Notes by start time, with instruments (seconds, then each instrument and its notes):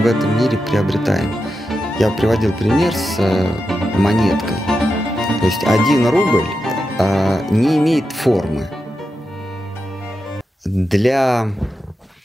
Already playing: violin C#4
0.10 cello D3, violin D4 D5, viola F4
0.25 violin F4
0.39 violin D4
0.52 violin F4
0.64 cello D3, violin E4
0.92 violin D4
1.06 violin C4
1.17 cello D2, viola D4, violin A4 F5
1.30 cello D2, viola A3, violin F4
1.42 cello D2, viola F3, violin D4 G5
1.68 cello D2, viola D4, violin A4 A5
1.81 cello D2, viola A3, violin F4
1.93 cello D2, viola F3, violin D4 A#5
2.06 cello D2, viola A3, violin F4
2.18 cello E2, viola C#4, violin G4 A5
2.32 cello E2, viola A3, violin E4
2.44 cello E2, viola G3, violin C#4 G5
2.68 cello E2, viola C#4, violin G4 A5
2.81 cello E2, viola A3, violin E4 F5
2.93 cello E2, viola G3, violin C#4 E5
3.06 cello E2, viola A3, violin E4 E5
3.18 cello F2, viola D4, violin F4 F5
3.31 cello F2, viola A3, violin D4
3.43 cello F2, viola F3, violin A3
3.68 cello F2, viola D4, violin F4
3.80 cello F2, viola A3, violin D4
3.93 cello F2, viola F3, violin A3 A#5
4.05 cello F2, viola A3, violin D4
4.17 cello D2, viola D4, violin F4 A5
4.29 cello D2, viola A3, violin D4
4.42 cello D2, viola F3, violin A3 G5
4.67 cello D2, viola D4, violin F4 A5
4.79 cello D2, viola A3, violin D4 G5
4.90 cello D2, viola F3, violin A3 F5
5.04 cello D2, viola A3, violin D4 F5
5.16 cello A#2, viola D4, violin F4 A#5
5.28 cello A#2, viola A#3, violin D4
5.41 cello A#2, viola F3, violin A#3 A#5
5.65 cello A#2, viola D4, violin F4 C6
5.77 cello A#2, viola A#3, violin D4
5.90 cello A#2, viola F3, violin A#3 A#5
6.01 cello A#2, viola A#3, violin D4
6.14 cello D#3, viola D#4, violin G4 C6
6.26 cello D#3, viola A#3, violin D#4
6.39 cello D#3, viola G3, violin A#3 A#5
6.63 cello C3, viola D#4, violin G4 A5
6.76 cello C3, viola C4, violin D#4
6.89 cello C3, viola A3, violin C4 G5
7.01 cello C3, viola C4, violin D#4
7.13 cello C#3, viola E4, violin G4 A5
7.25 cello C#3, viola C#4, violin E4 G5
7.38 cello C#3, viola A3, violin C#4 F#5
7.54 violin G5
7.64 cello C#3, viola E4, violin G4 F#5
7.77 cello C#3, viola C#4, violin E4
7.91 cello C#3, viola A3, violin C#4 E5
8.04 cello C#3, viola C#4, violin E4
8.17 cello D3, viola D4, violin G4 D5
8.31 cello D3, viola A3, violin D4
8.44 cello D3, viola G3, violin A3
8.71 cello D3, viola D4, violin F#4
8.85 cello D3, viola A3
8.99 cello D3, viola F#3, violin A#4
9.13 cello D3, viola A3
9.24 cello G2, viola D4, violin A#4
9.75 viola D4, violin A#4 G5
10.01 violin F5
10.12 violin D#5
10.23 cello G2, viola D4, violin C5 D5